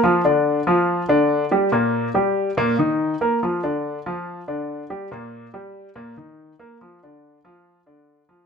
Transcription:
0.03 0.21 F3 medium
0.03 0.21 F4 medium
0.24 0.59 D3 medium
0.24 0.59 D4 medium
0.67 1.01 F3 medium
0.67 1.02 F4 medium
1.08 1.43 D3 medium
1.08 1.44 D4 medium
1.51 1.69 G3 medium
1.51 1.69 G4 medium
1.72 2.07 A#2 medium
1.72 2.07 A#3 medium
2.14 2.49 G3 medium
2.14 2.49 G4 medium
2.57 2.74 A#2 medium
2.57 2.75 A#3 medium
2.79 3.13 D#3 medium
2.79 3.13 D#4 medium
3.21 3.38 A#3 medium
3.21 3.38 A#4 medium
3.43 3.60 F3 medium
3.43 3.60 F4 medium
3.63 3.98 D3 medium
3.63 3.98 D4 medium
4.06 4.41 F3 medium
4.06 4.40 F4 medium
4.48 4.82 D3 medium
4.48 4.83 D4 medium
4.90 5.07 G3 medium
4.90 5.07 G4 medium
5.11 5.46 A#2 medium
5.11 5.46 A#3 medium
5.54 5.88 G3 medium
5.54 5.88 G4 medium
5.96 6.13 A#2 medium
5.96 6.13 A#3 medium
6.17 6.52 D#3 medium
6.17 6.52 D#4 medium
6.59 6.77 A#3 medium
6.59 6.77 A#4 medium
6.81 6.98 F3 medium
6.81 6.98 F4 medium
7.03 7.37 D3 medium
7.03 7.37 D4 medium
7.44 7.79 F3 medium
7.44 7.79 F4 medium
7.86 8.21 D3 medium
7.86 8.21 D4 medium
8.29 8.46 F3 medium
8.29 8.46 F4 medium

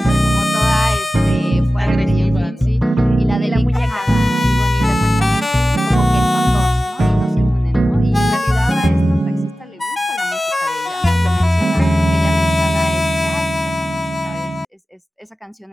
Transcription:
0.00 0.11 G4 medium
0.05 0.37 B1 medium
0.05 0.74 D#3 medium
0.05 0.74 F#3 medium
0.05 0.75 A3 medium
0.05 0.75 C#4 medium
0.10 1.50 D#5 loud
0.61 0.94 B1 medium
1.14 1.32 A1 medium
1.14 1.62 D#3 medium
1.14 1.62 F#3 medium
1.14 1.62 A3 medium
1.14 1.62 C#4 medium
1.51 2.01 B1 medium
1.87 2.47 D#3 medium
1.87 2.47 F#3 medium
1.87 2.47 A3 medium
1.87 2.47 C#4 loud
2.08 2.40 A1 medium
2.61 2.79 B1 medium
2.81 2.92 D#3 medium
2.81 2.92 F#3 medium
2.81 2.92 A3 medium
2.81 2.92 B3 medium
2.97 3.30 B1 medium
2.97 3.67 D#3 medium
2.97 3.67 F#3 medium
2.97 3.67 A3 medium
2.97 3.67 B3 medium
3.55 3.87 B1 loud
3.74 4.86 B4 loud
4.07 4.26 A1 medium
4.07 4.55 D#3 medium
4.07 4.55 F#3 medium
4.07 4.55 A3 medium
4.07 4.55 B3 medium
4.44 4.94 B1 medium
4.80 5.40 D#3 medium
4.80 5.40 F#3 medium
4.80 5.40 A3 medium
4.80 5.40 C#4 medium
4.84 5.18 A4 medium
5.01 5.33 A1 medium
5.21 5.39 G4 loud
5.41 5.75 D4 medium
5.54 5.72 B1 medium
5.74 5.85 D#3 medium
5.74 5.85 F#3 medium
5.74 5.85 A3 medium
5.74 5.85 C#4 medium
5.74 5.96 G4 medium
5.90 6.23 B1 medium
5.90 6.59 D#3 medium
5.90 6.60 F#3 medium
5.90 6.60 A3 medium
5.90 6.60 B3 medium
5.95 7.35 F#4 loud
6.47 6.79 B1 medium
6.99 7.18 A1 medium
6.99 7.47 D#3 medium
6.99 7.47 F#3 medium
6.99 7.47 A3 medium
6.99 7.47 D#4 medium
7.37 7.87 B1 medium
7.74 8.33 D#3 medium
7.74 8.33 F#3 medium
7.74 8.33 A3 medium
7.74 8.34 B3 medium
7.94 8.26 A1 medium
8.14 8.37 G#4 loud
8.35 8.54 C#5 loud
8.47 8.65 B1 medium
8.52 8.74 F#5 medium
8.68 8.78 D#3 medium
8.68 8.78 F#3 medium
8.68 8.78 A3 medium
8.68 8.78 C#4 medium
8.72 8.85 G#5 medium
8.83 9.16 E2 medium
8.83 9.44 D3 medium
8.83 9.44 F#3 medium
8.83 9.44 G#3 medium
8.83 9.44 C#4 medium
9.80 9.94 B5 medium
9.96 10.14 G#5 medium
10.17 10.35 F#5 medium
10.34 10.55 E5 medium
10.53 10.70 C#5 medium
10.68 10.90 B4 medium
10.88 11.06 F#4 medium
11.04 11.35 F2 medium
11.04 11.07 F4 loud
11.04 11.29 B4 medium
11.27 11.45 F#4 medium
11.40 11.58 F2 medium
11.40 11.77 E4 medium
11.60 11.70 D#3 medium
11.60 11.71 G3 medium
11.60 11.71 A3 medium
11.60 11.71 C4 medium
11.75 14.65 E2 medium
11.75 14.65 D3 medium
11.75 14.65 F#3 medium
11.75 14.65 G#3 medium
11.80 14.65 C#4 medium
11.80 14.65 E4 loud

